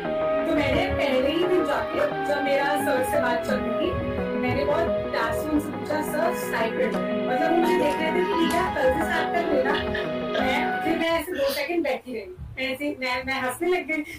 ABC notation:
X:1
M:4/4
L:1/16
Q:1/4=87
K:Ebmix
V:1 name="Soft synth lead"
e4 d4 e4 g4 | [K:G#m] g2 e2 d2 c2 B2 B2 d3 z | z4 B4 d2 f2 a4 | b2 g2 f2 e2 d2 d2 f4 |]
V:2 name="String machine"
[E,DG]16 | [K:G#m] [F,B,G]16- | [F,B,G]16- | [F,B,G]16 |]
V:3 name="Synth arpeggio sound" clef=bass
E,, E,, E,, B,, E, G,, E,, E,, D, E, B,, B,, E, G,, E,, E,, | [K:G#m] G,, G,, G,, D, G, B,, G,, G,, F, G, D, D, G, B,, G,, G,, | G,, G,, G,, D, G, B,, G,, G,, F, G, D, D, G, B,, G,, G,, | G,, G,, G,, D, G, B,, G,, G,, F, G, D, D, G, B,, G,, G,, |]
V:4 name="Analog synth bass" clef=bass
z16 | [K:G#m] G,,,16- | G,,,16- | G,,,16 |]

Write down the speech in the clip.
तो मैंने पहले ही दिन जाके जब मेरा सर से बात चल रही थी, मैंने बहुत प्यार से उनसे पूछा सर स्टाइपेंड मतलब वो मुझे देख रहे थे कि ठीक है कल से स्टार्ट कर देना मैं फिर मैं ऐसे दो सेकंड बैठी रही। ऐसे मैं मैं हंसने लग गई।